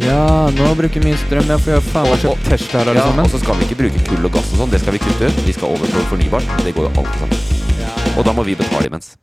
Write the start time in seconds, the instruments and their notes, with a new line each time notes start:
0.00 synth stab C4 D#4 F4 G#4, snare, ride
0.05 snare, ride
0.09 detuned saw bass F1, ride
0.28 detuned saw bass F1, kick, ride
0.47 snare, ride
0.56 synth stab C4 D#4 F4 G#4
0.65 snare, ride
0.84 detuned saw bass D#1, ride
0.94 ride
1.02 detuned saw bass F#1, kick, ride
1.12 synth stab C4 D#4 F4 G#4
1.20 ride
1.40 snare, open hi-hat
1.58 kick, ride
1.76 kick, ride
1.86 snare
1.95 snare, ride
2.05 detuned saw bass A#1, synth stab C4 D#4 F4 G#4, snare
2.13 snare, ride
2.24 snare
2.31 detuned saw bass D#1, ride
2.41 ride
2.50 kick, ride
2.60 snare
2.69 synth stab C4 D#4 F4 G#4, ride
2.79 synth stab C4 D#4 F4 G#4, snare
2.87 ride
2.97 snare
3.05 detuned saw bass F1, synth stab C4 D#4 F4 G#4, ride
3.25 detuned saw bass F#1, kick, ride
3.43 snare, ride
3.53 synth stab A#3 C#4 F4 G#4
3.61 snare, ride
3.80 detuned saw bass C#2, ride
3.89 ride
3.98 detuned saw bass G#1, kick, ride
4.08 synth stab A#3 C#4 F4 G#4
4.17 ride
4.35 snare, open hi-hat
4.54 kick, ride
4.73 kick, ride
4.82 snare
4.91 snare, ride
5.01 detuned saw bass A#1, synth stab A#3 C#4 F4 G#4, snare
5.09 snare, ride
5.20 snare
5.28 detuned saw bass C#2, snare, ride
5.37 snare, ride
5.46 kick, ride
5.57 snare
5.65 ride
5.75 snare
5.84 snare, ride
5.88 snare, ride
5.93 synth stab A#3 C#4 F4 G#4, snare, ride
5.97 snare, ride
6.02 detuned saw bass F#1, ride
6.21 detuned saw bass F#1, kick, ride
6.39 snare, ride
6.49 synth stab A#3 C#4 F4 G#4
6.58 snare, ride
6.76 detuned saw bass C#2, ride
6.85 ride
6.95 detuned saw bass G#1, kick, ride
7.05 synth stab A#3 C#4 F4 G#4
7.13 ride
7.32 snare, open hi-hat
7.50 kick, ride
7.69 kick, ride
7.79 snare
7.87 snare, ride
7.97 detuned saw bass A#1, synth stab A#3 C#4 F4 G#4, snare
8.05 snare, ride
8.15 snare
8.24 detuned saw bass C#2, snare, ride
8.44 ride
8.53 ride
8.61 synth stab A#3 C#4 F4 G#4, snare, ride
8.71 synth stab A#3 C#4 F4 G#4, snare, ride
8.80 detuned saw bass D#2, snare, ride